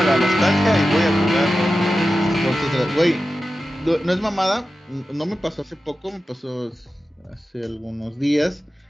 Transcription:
0.00 0.17 A2 medium
0.00 0.17 F#3 medium
0.21 0.36 A2 medium
0.21 0.36 F#3 medium
0.38 0.71 G2 medium
0.38 0.71 D3 medium
0.74 0.89 G2 medium
0.74 0.90 D3 medium
0.91 1.24 G2 medium
0.91 1.24 E3 medium
1.27 1.43 G2 medium
1.27 1.43 E3 medium
1.45 1.78 G2 medium
1.45 1.78 F3 loud
1.81 1.96 G2 medium
1.81 1.97 F3 medium
1.98 2.31 G2 medium
1.98 2.31 E3 medium
2.34 2.50 G2 medium
2.34 2.50 E3 medium
2.52 2.85 D3 medium
2.52 2.85 A3 medium
2.88 3.03 D3 medium
2.88 3.04 A3 medium
3.04 3.38 D3 medium
3.04 3.38 B3 medium
3.42 3.57 D3 medium
3.42 3.58 B3 medium
3.59 3.92 D3 medium
3.59 3.92 C4 medium
3.94 4.10 D3 medium
3.94 4.11 C4 medium
4.12 4.45 D3 medium
4.12 4.45 B3 medium
4.48 4.64 D3 medium
4.48 4.65 B3 medium
4.66 4.99 D3 medium
4.66 4.99 A3 medium
5.00 5.17 D3 medium
5.00 5.18 A3 medium
5.18 5.52 D3 medium
5.18 5.52 B3 medium
5.56 5.72 D3 medium
5.56 5.72 B3 medium
5.73 6.06 D3 medium
5.73 6.06 C4 medium
6.10 6.24 D3 medium
6.10 6.25 C4 medium
6.25 6.59 D3 medium
6.25 6.59 B3 medium
6.62 6.78 D3 medium
6.62 6.78 B3 medium

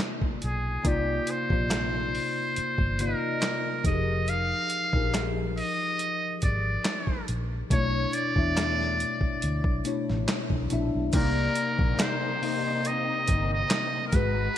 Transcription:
0.00 0.84 C3 medium
0.00 0.84 A#3 medium
0.00 0.85 D#4 medium
0.00 0.86 F4 medium
0.00 0.87 D5 medium
0.22 kick medium
0.42 0.76 B1 medium
0.42 0.89 G#4 medium
0.42 closed hi-hat medium
0.84 1.19 C2 medium
0.84 1.35 C3 medium
0.84 1.35 A#3 medium
0.84 1.35 D#4 medium
0.84 1.36 F4 medium
0.84 1.36 D5 loud
0.84 kick medium
0.84 closed hi-hat medium
0.88 1.32 G4 medium
1.27 3.03 C5 medium
1.27 closed hi-hat medium
1.50 2.18 A#1 medium
1.50 2.66 C3 medium
1.50 2.67 A#3 medium
1.50 2.67 D#4 medium
1.50 2.68 F4 medium
1.50 2.68 C5 medium
1.50 kick medium
1.71 snare loud
1.71 clap medium
1.71 closed hi-hat medium
2.15 open hi-hat soft
2.56 muted fingered electric bass stroke soft
2.56 closed hi-hat medium
2.78 3.12 G1 medium
2.78 kick medium
2.99 3.67 C3 medium
2.99 3.68 A#3 medium
2.99 3.68 D#4 medium
2.99 3.68 F4 medium
2.99 3.86 A#4 medium
2.99 3.07 D5 medium
2.99 closed hi-hat medium
3.09 3.72 D#5 medium
3.42 snare medium
3.42 clap medium
3.42 closed hi-hat medium
3.84 4.52 F1 loud
3.84 4.71 F3 medium
3.84 4.71 D#4 medium
3.84 4.71 G4 medium
3.84 4.72 G#4 medium
3.84 3.93 A4 medium
3.84 4.31 D#5 medium
3.84 kick loud
3.84 closed hi-hat medium
3.95 4.75 A#4 medium
4.28 5.31 F5 loud
4.28 closed hi-hat medium
4.70 closed hi-hat medium
4.93 5.61 A#1 medium
4.93 6.27 F3 medium
4.93 6.27 D#4 medium
4.93 6.28 G4 medium
4.93 6.28 G#4 medium
4.93 6.28 A#4 medium
4.93 kick medium
5.14 snare medium
5.14 clap medium
5.14 closed hi-hat medium
5.58 6.38 D#5 loud
5.58 open hi-hat soft
5.99 closed hi-hat medium
6.42 6.76 G#1 medium
6.42 7.24 D5 medium
6.42 kick medium
6.42 closed hi-hat medium
6.85 snare loud
6.85 clap medium
6.85 closed hi-hat medium
7.07 kick medium
7.28 7.62 A#1 medium
7.28 closed hi-hat medium
7.70 8.05 B1 medium
7.70 8.21 B2 medium
7.70 8.21 A3 medium
7.70 8.22 D4 medium
7.70 8.22 E4 medium
7.70 8.15 C#5 loud
7.70 8.23 C#5 loud
7.70 kick medium
7.70 closed hi-hat medium
8.13 9.85 D5 loud
8.13 closed hi-hat medium
8.36 9.03 E2 medium
8.36 9.52 B2 medium
8.36 9.53 A3 medium
8.36 9.53 D4 medium
8.36 9.53 E4 medium
8.36 9.54 E5 medium
8.36 kick medium
8.57 snare medium
8.57 clap medium
8.57 closed hi-hat medium
8.80 snare soft
9.00 closed hi-hat medium
9.21 kick medium
9.42 9.61 D2 medium
9.42 closed hi-hat medium
9.64 9.80 B1 medium
9.64 kick medium
9.85 10.53 B2 medium
9.85 10.53 A3 medium
9.85 10.53 D4 medium
9.85 10.54 E4 medium
9.85 10.54 C#5 medium
9.85 closed hi-hat medium
10.10 10.24 A1 medium
10.10 snare soft
10.28 snare loud
10.28 clap medium
10.28 closed hi-hat medium
10.50 10.66 B1 medium
10.50 kick medium
10.70 10.89 A#1 medium
10.70 11.04 B2 medium
10.70 11.05 A3 medium
10.70 11.05 D4 medium
10.70 11.05 E4 medium
10.70 11.06 E5 medium
10.70 closed hi-hat medium
10.95 11.10 B1 medium
11.13 11.47 C2 loud
11.13 14.10 C3 medium
11.13 12.15 C3 loud
11.13 14.10 A#3 medium
11.13 12.15 A#3 loud
11.13 14.10 C4 medium
11.13 14.10 D#4 medium
11.13 12.16 D#4 medium
11.13 12.03 A#4 loud
11.13 12.16 D5 loud
11.13 kick loud
11.13 closed hi-hat medium
11.13 crash loud
11.55 closed hi-hat medium
11.79 11.95 A#1 medium
11.79 kick medium
11.99 12.88 C5 medium
11.99 snare loud
11.99 clap medium
11.99 closed hi-hat medium
12.42 13.76 C3 medium
12.42 13.77 A#3 medium
12.42 13.77 D#4 medium
12.42 13.78 D#5 medium
12.42 open hi-hat soft
12.85 13.51 D#5 medium
12.85 closed hi-hat medium
13.28 13.62 G1 medium
13.28 kick medium
13.28 closed hi-hat medium
13.53 14.04 D#5 medium
13.70 snare loud
13.70 clap medium
13.70 closed hi-hat medium
14.08 14.16 A#4 medium
14.12 14.47 G#1 loud
14.12 14.57 G#3 medium
14.12 14.57 F#4 medium
14.12 14.57 G#4 medium
14.12 14.57 B4 medium
14.12 14.57 A#5 medium
14.12 kick loud
14.12 closed hi-hat medium

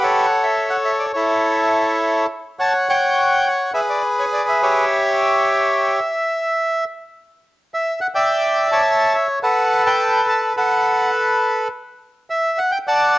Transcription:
0.00 0.26 G4 medium
0.00 1.12 A4 medium
0.00 0.26 B4 medium
0.00 1.12 C#5 medium
0.00 0.44 F#5 medium
0.43 0.70 E5 medium
0.70 0.77 F#5 medium
0.85 0.92 E5 medium
0.99 1.06 D5 medium
1.13 2.26 E4 soft
1.13 2.26 A4 soft
1.13 2.25 C#5 medium
2.59 2.88 C#5 medium
2.59 3.45 F#5 medium
2.59 2.73 A5 medium
2.89 3.71 C#5 medium
2.89 3.47 G5 medium
3.47 3.73 F#5 medium
3.74 4.85 G#4 medium
3.74 4.85 B4 medium
3.74 3.80 E5 medium
3.89 4.02 D5 medium
4.19 4.25 C#5 medium
4.33 4.46 D5 medium
4.49 4.61 E5 medium
4.63 6.00 G4 medium
4.63 5.99 C#5 medium
4.63 6.85 E5 medium
7.74 8.00 E5 medium
8.01 8.07 F#5 medium
8.15 8.82 D5 medium
8.15 8.71 E5 medium
8.15 8.68 G5 medium
8.72 9.39 C#5 medium
8.72 9.13 E5 medium
8.72 9.16 A5 medium
9.15 9.27 E5 medium
9.43 10.53 A4 medium
9.43 9.85 B4 medium
9.43 9.83 F#5 medium
9.86 10.56 B4 medium
9.86 10.26 G5 medium
10.29 10.41 A5 medium
10.57 11.68 A4 soft
10.57 11.68 B4 soft
10.57 11.11 F#5 medium
12.30 12.59 E5 medium
12.58 12.71 F#5 medium
12.71 12.78 G5 medium
12.87 13.18 D5 medium
12.87 13.18 F#5 medium
12.87 13.18 A5 medium

